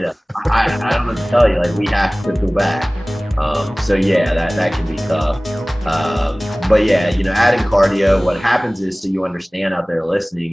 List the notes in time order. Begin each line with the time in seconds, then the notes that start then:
0.45 G#2 G#3 D#4 B4, kick, closed hi-hat
0.57 closed hi-hat
0.69 G#2 B3 G#4 D#5, open hi-hat
0.81 B2, closed hi-hat
0.92 G#2, kick, clap, closed hi-hat
1.05 F#3
1.16 G#2 B3 G#4 D#5, open hi-hat
1.29 G#2
1.40 G#2, kick, closed hi-hat
1.53 B2
1.64 G#2 B3 G#4 D#5, open hi-hat
1.76 B2, closed hi-hat
1.87 G#2, kick, clap, closed hi-hat
2.00 F#3, closed hi-hat
2.12 G#2, open hi-hat
2.24 B3 G#4 D#5, closed hi-hat
2.36 G#2, kick, closed hi-hat
2.48 closed hi-hat
2.59 G#2 B3 G#4 D#5, open hi-hat
2.72 B2, closed hi-hat
2.83 G#2, kick, clap, closed hi-hat
2.95 F#3
3.07 G#2 B3 G#4 D#5, open hi-hat
3.19 G#2, closed hi-hat
3.31 kick, closed hi-hat
3.43 B2
3.55 G#2 B3 G#4 D#5, open hi-hat
3.67 B2, closed hi-hat
3.78 G#2, kick, clap, closed hi-hat
3.91 F#3, closed hi-hat
4.02 G#2, open hi-hat
4.14 B3 G#4 D#5, closed hi-hat
4.26 G#2, kick, closed hi-hat, shaker
4.38 closed hi-hat, shaker
4.50 G#2 B3 G#4 D#5, open hi-hat, shaker
4.61 B2, closed hi-hat, shaker
4.73 G#2, kick, clap, closed hi-hat, shaker
4.86 F#3, shaker
4.97 G#2 B3 G#4 D#5, open hi-hat, shaker
5.09 G#2, closed hi-hat, shaker
5.21 kick, closed hi-hat, shaker
5.33 B2, shaker
5.45 G#2 B3 G#4 D#5, open hi-hat, shaker
5.57 B2, closed hi-hat, shaker
5.68 G#2, kick, clap, closed hi-hat, shaker
5.81 F#3, closed hi-hat, shaker
5.92 G#2, open hi-hat, shaker
6.04 B3 G#4 D#5, closed hi-hat, shaker
6.16 G#2, kick, closed hi-hat, shaker
6.28 closed hi-hat, shaker
6.40 G#2 B3 G#4 D#5, open hi-hat, shaker
6.52 B2, clap, closed hi-hat, shaker
6.64 G#2, kick, clap, closed hi-hat, shaker
6.76 F#3, shaker
6.88 G#2 B3 G#4 D#5, open hi-hat, shaker
7.00 G#2, closed hi-hat, shaker
7.11 G#2, kick, closed hi-hat, shaker
7.24 B2, open hi-hat, shaker
7.35 F#2, open hi-hat, shaker
7.48 C#3, closed hi-hat, shaker
7.59 G#3, kick, clap, closed hi-hat, shaker
7.71 G#2, closed hi-hat, shaker
7.83 G#2 B3 G#4 D#5, open hi-hat, shaker
7.95 closed hi-hat, shaker
8.07 G#2 G#3 B3 G#4 B4 D#5, kick, crash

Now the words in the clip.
know, I, I don't know to tell you, like we have to pull back. Um, so yeah, that, that can be tough. Um, but yeah, you know, adding cardio, what happens is so you understand out there listening,